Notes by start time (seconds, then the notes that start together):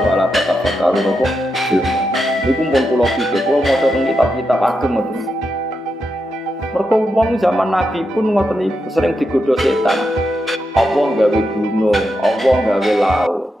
Already playing: D#5
0.03 B2 B4 D#5 F#5, bombo low
0.33 B3 D#4 F#4 B4 D5 D#5 F#5, bombo low
0.48 D#5 F#5
0.63 F#2 B4 D#5 F#5, bombo low
0.92 B3 D#4 F#4 B4 D#5 F#5, bombo rim
1.08 D#5 F#5
1.23 C3 E4 G4 C5 E5 G5, bombo low
1.53 C4 E4 G4 C5 E5 G5
1.68 E4 C5 G5
1.82 G2 E4 G4 C5 E5 G5, bombo low
2.12 C4 E4 G4 C5 E5 G5, bombo rim
2.27 E4 C5 G5
2.42 E3 E4 G4 B4 E5 G5, bombo low
2.72 B3 E4 G4 B4 D5 D#5 E5 G5, bombo low
2.76 D5
2.87 E4 B4 G5
3.02 B2 E4 G4 B4 E5 G5, bombo low
3.19 B4
3.31 B3 E4 G4 B4 D5 E5 G5, bombo rim
3.46 E4 B4 G5
3.61 E3 E4 G4 B4 E5 F#5 G5, bombo low
3.67 E5
3.91 B3 E4 G4 B4 E5 G5, bombo low
4.07 E4 B4 G5
4.21 B2 E4 G4 B4 E5 G5, bombo low
4.52 B3 E4 G4 B4 E5 G5
4.66 E4 B4 G5
4.82 E3 E4 G4 B4 E5 G5, bombo low
5.13 E4 B4 E5 G5
5.27 E4 B4 G5
5.41 B3 E4 G4 B4 E5 G5, bombo low
5.71 E4 B4 E5 G5, bombo rim
5.86 E4 B4 G5
6.00 E3 E4 G4 B4 E5 G5, bombo low
6.31 E4 B4 E5 G5
6.46 E4 B4 G5
6.59 B3 E4 G4 B4 E5 G5, bombo low
6.91 E4 B4 E5 G5, bombo rim
7.07 E4 B4 G5
7.19 G2 G4 B4 D5 G5, bombo low
7.23 B5
7.51 B4 D5 G5 B5
7.66 B4 D5 B5
7.79 B3 D4 G4 B4 D5 G5 B5, bombo low
8.09 B4 D5 G5 B5
8.24 B4 D5 B5
8.38 D3 A4 D5 F#5, bombo low
8.68 A4 D5 F#5
8.83 D5 F#5
8.97 A3 D4 F#4 A4 D5 F#5, bombo low
9.28 A4 D5 F#5, bombo low
9.43 D5 F#5
9.57 E3 E4 A4 B4 E5 G5 B5, bombo low
9.87 E4 B4 E5 G5 B5
10.01 E4 E5 B5
10.16 B3 E4 G4 B4 E5 G5 B5, bombo low
10.45 E4 B4 E5 G5 B5
10.60 E4 E5 B5
10.74 E3 E4 G4 B4 E5 G5 B5, bombo low
11.04 E4 E5 G5 B5
11.19 E4 E5 B5
11.33 B3 E4 G4 B4 E5 G5 B5, bombo low
11.63 E4 E5 G5 B5
11.78 E4 E5 B5
11.93 G2 G4 B4 D5 G5 B5, bombo low
12.23 B4 D5 G5 B5
12.38 B4 D5 E5
12.51 B3 D4 G4 B4 D5 G5 B5, bombo low
12.81 B4 D5 F#5 G5 B5
12.97 B4 D5 B5
13.10 D3 A4 D5 F#5, bombo low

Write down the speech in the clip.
wa la tatafakkaru nopo fil khalq. Niku pun kula pikir, kula maca teng kitab-kitab ageng ngoten. Mergo wong zaman Nabi pun ngoten niku sering digodha setan. Allah gawe gunung, Allah gawe laut.